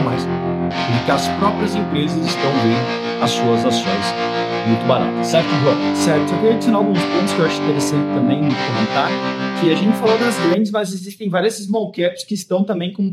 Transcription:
Already playing: F2 C3 F3
0.71 F2 C3 F3
2.27 A#2 F3 A#3
3.83 A#2 F3 A#3
5.39 G2 D3 G3
6.95 G2 D3 G3
8.50 C3 G3 C4
10.06 C3 G3 C4

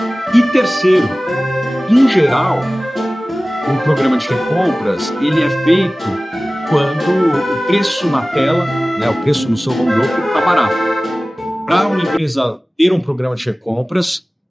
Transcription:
Already playing: A3 C4 F4 A4 E5
0.08 G5
0.16 E5
0.26 G1 D5, kick, ride
0.60 B3 D4 F4 G4, ride
0.94 B3 D4 F4 G4, snare, ride
1.10 B4
1.26 C2 G4 C5, kick, ride
1.45 ride
1.62 B3 C4 E4 G4, ride
1.78 D5
1.93 B3 C4 E4 G4 E5, snare, ride
2.09 G5
2.26 C2 A4 F5, kick, ride
2.42 E5
2.59 A3 C4 F4 D5, ride
2.64 A4
2.78 C5
2.95 A3 C4 F4 A4, snare, ride
3.29 D2 F#4, kick, ride
3.44 E5, ride
3.61 C4 D4 F#4 A4 D5, ride
3.78 C5
3.95 C4 D4 F#4 A4 E5, snare, ride
4.02 E4
4.10 D5
4.28 D2 G4 B4, kick, ride
4.55 C5
4.62 B3 D4 G4 D5, ride
4.67 A4
4.79 B4
4.96 F4 A4, snare, ride
5.00 B3 D4 G4 A4
5.14 B4
5.29 C2 E4 C5, kick, ride
5.49 ride
5.65 C4 E4 G4 A4, ride
5.81 D5
5.97 C4 G4 A4 E5, snare, ride
6.01 E4
6.14 G5
6.31 D2 F#4 F#5, kick, ride
6.48 E5
6.53 E5 F#5
6.64 C4 D4 F#4 A4 D5, ride
6.81 D5
6.98 C4 D4 C5, snare, ride
7.02 F#4 A4
7.16 A4
7.32 G1 G4 B4, kick, ride
7.51 ride
7.67 B3 D4 F4 G4, ride
7.81 C5
7.98 B3 D4 D5, snare, ride
8.02 F4 G4
8.16 F5
8.32 C2 E4 E5, kick, ride
8.67 B3 C4 E4 G4, ride
9.01 E2 B3 D4 E4 G#4, snare, ride
9.35 A1 C4, kick, closed hi-hat
9.69 B3 C4 E4 A4, snare, closed hi-hat
9.86 C5 E5
10.02 B3 C4 A4 C5, snare, closed hi-hat
10.06 E4 B4 C5
10.12 A4
10.19 G#4 B4
10.35 A1 A4 C5, kick, closed hi-hat
10.70 B3 C4 E4 A4, snare, closed hi-hat
11.03 B3 C4 E4 A4, snare, closed hi-hat
11.22 B4
11.38 D2 A4, kick, closed hi-hat
11.70 C4 D4 F4 A4, snare, closed hi-hat
11.89 B4 D5
12.04 C4 D4 F4 A4 C5 E5, snare, closed hi-hat

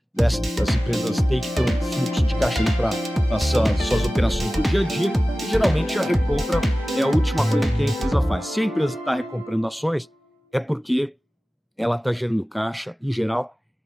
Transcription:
0.19 D2 F3 C4 G5, kick, closed hi-hat
0.29 A1 F3 D4 D5
0.33 E4 C5
0.44 open hi-hat
0.57 C2, cross-stick, closed hi-hat
0.68 E4, kick, snare, closed hi-hat
0.75 E5
0.92 F3 C4 D4 E4 C5, open hi-hat
1.07 C6, closed hi-hat
1.18 F4, kick, closed hi-hat
1.32 C4
1.43 open hi-hat
1.56 D2 F3 D4 E4 A4 C5 D5, closed hi-hat
1.67 C4, kick, snare, closed hi-hat
1.81 F3 D4 E4 C5
1.92 E4, open hi-hat
2.06 closed hi-hat
2.17 D2 C4, kick, closed hi-hat
2.30 A1 F3 D4 E4 C5
2.42 open hi-hat
2.56 C2 F5, cross-stick, closed hi-hat
2.66 E4 F5, kick, snare, closed hi-hat
2.91 F3 C4 D4 E4 C5, open hi-hat
3.05 closed hi-hat
3.16 F4, kick, closed hi-hat
3.30 C4
3.41 D2, open hi-hat
3.54 F3 D4 E4 A4 C5, closed hi-hat
3.65 C4, kick, snare, closed hi-hat
3.79 G3 A#3 F4 A4 D5
3.91 G1 G4 D5, open hi-hat
3.97 A#3
4.04 closed hi-hat
4.11 G5
4.15 G1 D4 F4 A4 G5, kick, closed hi-hat
4.28 D1 G3 A#3 F4 A4
4.40 open hi-hat
4.54 F1, cross-stick, closed hi-hat
4.65 G4, kick, snare, closed hi-hat
4.89 G3 A#3 D4 F4 A4, open hi-hat
5.04 closed hi-hat
5.15 A4, kick, closed hi-hat
5.28 D4
5.39 open hi-hat
5.53 G1 G3 A#3 F4 A4 A#4, closed hi-hat
5.64 D4, kick, snare, closed hi-hat
5.78 A3 C4 G4 B4
5.89 C4 E4 B5, open hi-hat
6.03 closed hi-hat
6.14 A1 B3, kick, closed hi-hat
6.26 E1 A3 C4 G4 A4 B4
6.39 open hi-hat
6.52 G1, cross-stick, closed hi-hat
6.63 E4, kick, snare, closed hi-hat
6.72 B5
6.87 A3 B3 C4 G4 B4, open hi-hat
7.02 closed hi-hat
7.13 G4, kick, closed hi-hat
7.27 B3
7.38 A2, open hi-hat
7.51 A3 C4 G4 B4, closed hi-hat
7.62 B3, kick, snare, closed hi-hat
7.87 B3, open hi-hat
8.01 E1 G4, closed hi-hat
8.11 D2 F3 C4 D4 E4 A4 C5 D5 E5 F5 C6, kick
8.20 F4
8.28 E5
8.35 C6

